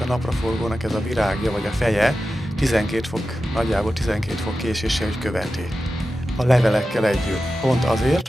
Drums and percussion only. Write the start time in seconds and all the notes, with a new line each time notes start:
0.20 snare
0.32 kick, open hi-hat
0.89 snare, open hi-hat
1.17 kick
1.31 kick
1.45 kick, open hi-hat
1.74 kick
2.01 snare, open hi-hat
2.58 kick, open hi-hat
3.15 snare, open hi-hat
3.44 kick
3.58 kick
3.72 kick, open hi-hat
4.01 kick
4.29 snare, open hi-hat
4.86 kick, open hi-hat
5.43 snare, open hi-hat
5.72 kick
5.86 kick
6.00 kick, open hi-hat
6.29 kick
7.13 kick, crash
7.43 open hi-hat
7.71 snare, open hi-hat
7.99 kick, open hi-hat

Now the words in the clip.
a napraforgónak ez a virágja, vagy a feje 12 fok, nagyjából 12 fok késése, hogy követi a levelekkel együtt. Pont azért,